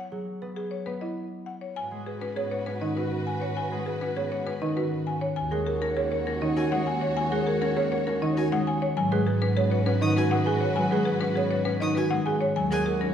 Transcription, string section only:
1.77 F#4 B4
5.37 F#4 C#5
8.97 F#4 B4
12.57 F#4 C#5

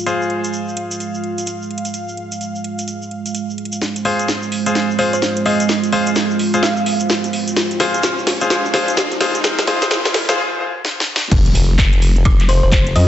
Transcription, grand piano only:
0.06 F4 G#4 C5
4.05 F4 G#4 C5
4.66 F4 G#4 C5
4.99 F4 G#4 C5
5.46 F4 G#4 C5
5.92 F4 G#4 C5
6.54 F4 G#4 C5
7.80 F4 G#4 C5
8.41 F4 G#4 C5
8.74 F4 G#4 C5
9.21 F4 G#4 C5
9.67 F4 G#4 C5
10.29 F4 G#4 C5

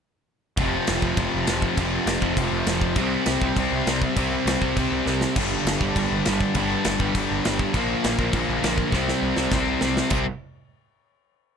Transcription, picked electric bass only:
0.57 F1
0.89 F1
1.02 F1
1.17 F1
1.34 F1
1.48 F1
1.77 F1
2.06 F1
2.21 F1
2.37 F1
2.51 F1
2.66 F1
2.96 C2
3.26 C2
3.42 C2
3.56 C2
3.72 C2
3.86 C2
4.17 C2
4.46 C2
4.62 C2
4.77 C2
4.91 C2
5.06 C2
5.36 G1
5.65 G1
5.81 G1
5.96 G1
6.11 G1
6.26 G1
6.56 G1
6.86 G1
6.99 G1
7.15 G1
7.30 G1
7.46 G1
7.74 A#1
8.05 A#1
8.18 A#1
8.33 A#1
8.49 A#1
8.64 A#1
8.92 C2
9.22 C2
9.37 C2
9.52 C2
9.67 C2
9.81 C2
10.11 C2

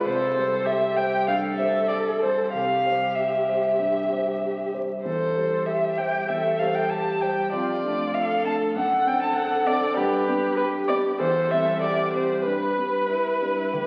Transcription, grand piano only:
0.05 C2
0.36 G3 G4 C5
0.97 G3 G4 C5
1.28 G2
1.58 G3 G4 C5
2.22 G3 G4 C5
2.54 C2
2.86 G3 G4 C5
3.48 G3 G4 C5
3.79 G2
4.11 G3 G4 C5
4.73 G3 G4 C5
5.05 E2
5.36 G3 G4 C5
5.99 G3 G4 C5
6.29 E2
6.60 G3 G4 C5
7.22 G3 G4 C5
7.53 F2
7.84 A3 D4 A4
8.45 A3 D4 A4
8.76 F#2
9.06 C4 D4 A4
9.67 C4 D4 A4
9.97 G2
10.28 B3 D4 G4
10.89 B3 D4 G4
11.19 E2
11.51 G3 C4 G4
12.14 G3 C4 G4
12.46 G2
12.78 G3 D4 G4
13.41 G3 D4 G4
13.73 D2

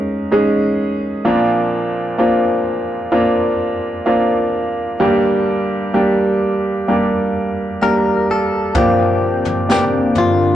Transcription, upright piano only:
Already playing: C#3 G#3 C#4 D#4 G#4 A#4
0.32 G#3 C#4 D#4 G#4
1.25 A#2 F3 A#3 C4 D4 F4
2.18 A#3 C4 D4 F4
3.12 A#3 C4 D4 F4
4.06 A#3 C4 D4 F4
5.00 G2 D3 G3 A#3 D4 G4
5.93 G3 A#3 D4 G4
6.88 G3 A#3 D4 G4
7.82 G3 A#3 D4 G4
8.75 A#2 F3 A#3 C4 D4 F4
9.69 A#3 C4 D4 G4

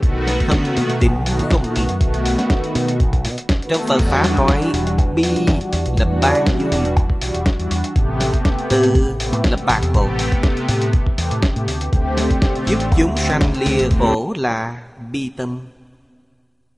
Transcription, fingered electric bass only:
0.03 B1
0.77 B2
1.02 B1
1.39 B2
1.51 B1
1.76 B1
1.89 F#2
2.00 B1
2.75 B2
3.00 B1
3.25 B2
3.99 E2
4.73 E1
4.98 E2
5.36 E1
5.48 E2
5.73 E2
5.86 B1
5.97 E2
6.72 E1
6.96 E2
7.21 B1
7.34 E1
7.59 E2
7.71 E2
7.96 A1
8.71 A2
8.95 A1
9.33 A2
9.45 A1
9.69 A1
9.82 E2
9.94 A1
10.68 A2
10.93 A1
11.18 E2
11.31 A2
11.56 A2
11.67 D2
11.93 D2
12.67 A1
12.92 D2
13.30 A1
13.41 D2
13.66 D2
13.79 A1
13.91 D2

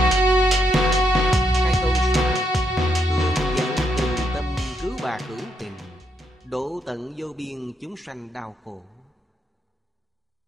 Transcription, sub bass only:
0.12 F#1
0.74 F#1
1.33 B1
2.77 E2
3.37 F#1
3.77 B1
4.18 B1
4.39 B1
4.79 F#1
6.01 B1
6.41 B1
6.61 F#1
7.22 F#1

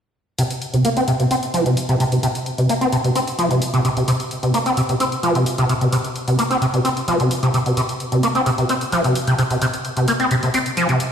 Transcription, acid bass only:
0.39 C3
0.74 C3
0.85 A#3
0.97 C4
1.08 C3
1.20 C3
1.31 C4
1.54 F3
1.66 C3
1.89 C3
2.00 C3
2.12 C3
2.23 C3
2.58 C3
2.69 A#3
2.81 C4
2.92 C3
3.04 C3
3.15 C4
3.39 F3
3.50 C3
3.74 C3
3.85 C3
3.97 C3
4.08 C3
4.43 C3
4.54 A#3
4.66 C4
4.77 C3
4.89 C3
5.00 C4
5.23 F3
5.35 C3
5.58 C3
5.69 C3
5.81 C3
5.92 C3
6.28 C3
6.39 A#3
6.50 C4
6.62 C3
6.73 C3
6.85 C4
7.08 F3
7.20 C3
7.43 C3
7.54 C3
7.66 C3
7.77 C3
8.12 C3
8.23 A#3
8.35 C4
8.46 C3
8.58 C3
8.69 C4
8.92 F3
9.04 C3
9.27 C3
9.38 C3
9.51 C3
9.62 C3
9.97 C3
10.08 A#3
10.20 C4
10.31 C3
10.43 C3
10.54 C4
10.77 F3
10.89 C3

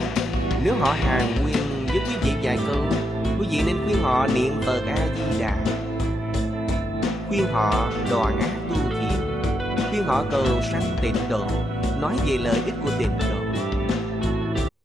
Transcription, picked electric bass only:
Already playing: A1
0.16 A1
0.51 A1
0.85 A1
1.19 A2
1.53 A1
2.22 A1
2.56 G2
2.89 A1
3.25 A1
3.59 D2
3.93 G1
4.27 A1
4.62 G1
4.97 A1
5.30 E1
5.65 A1
6.00 A1
6.34 A2
6.68 G1
7.03 A1
7.38 A1
7.72 A1
8.06 G2
8.40 A1
8.75 A1
9.09 D2
9.44 G1
9.78 A1
10.12 G1
10.46 A1
10.80 E1
11.15 A1
11.49 A1
11.83 A2
12.18 G1
12.52 A1
12.87 A1
13.21 A1
13.55 G2
13.90 A1
14.23 A1
14.57 D2

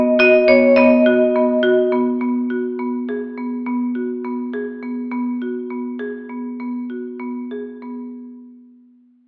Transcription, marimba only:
Already playing: B3
0.19 F#4
0.48 B3
0.78 B3
1.06 F#4
1.36 B3
1.63 F#4
1.92 B3
2.21 B3
2.50 F#4
2.79 B3
3.09 G#4
3.38 B3
3.66 B3
3.95 F#4
4.25 B3
4.53 G#4
4.83 B3
5.12 B3
5.42 F#4
5.70 B3
5.99 G#4
6.29 B3
6.60 B3
6.90 F#4
7.20 B3
7.51 G#4
7.82 B3

